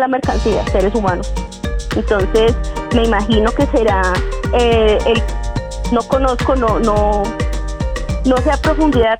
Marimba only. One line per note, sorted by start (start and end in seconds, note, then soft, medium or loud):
0.68 0.78 D5 medium
1.09 1.22 C5 medium
1.65 1.78 A#4 medium
1.93 2.33 A#4 medium
2.93 3.03 D5 medium
3.34 3.46 C5 medium
3.90 4.02 A#4 medium
4.18 4.30 G4 medium
4.45 4.58 G4 medium
5.17 5.27 D5 medium
5.58 5.70 C5 medium
6.14 6.26 A#4 medium
6.42 6.82 A#4 medium
7.41 7.51 D5 medium
7.82 7.94 C5 medium
8.38 8.51 A#4 medium
8.66 8.79 G4 medium
8.94 9.03 G4 medium